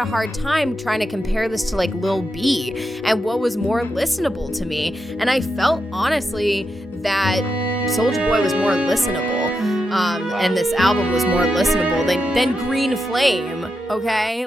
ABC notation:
X:1
M:3/4
L:1/8
Q:1/4=101
K:G#m
V:1 name="Viola"
z6 | z6 | z6 | z6 |
z2 G4 | D E F G B A | G F G G E2 | G2 F G A B |]
V:2 name="Felt piano"
G,, [DB] [FB] [DB] [FB] [DB] | G,, [DB] [FB] [DB] [FB] [DB] | E,, [DB] [GB] [DB] [GB] [DB] | E,, [DB] [GB] [DB] [GB] [DB] |
G,,2 D2 [FG]2- | [FG]6 | E,,2 D2 [EG]2- | [EG]6 |]
V:3 name="Cello"
B,6- | B,6 | G,6- | G,4- G, z |
B,3 D C2 | B,2 G,3 z | B,3 D C2 | B,4 z2 |]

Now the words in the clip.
a hard time trying to compare this to like Lil B and what was more listenable to me. And I felt honestly that Soulja Boy was more listenable, um, and this album was more listenable than than Green Flame. Okay,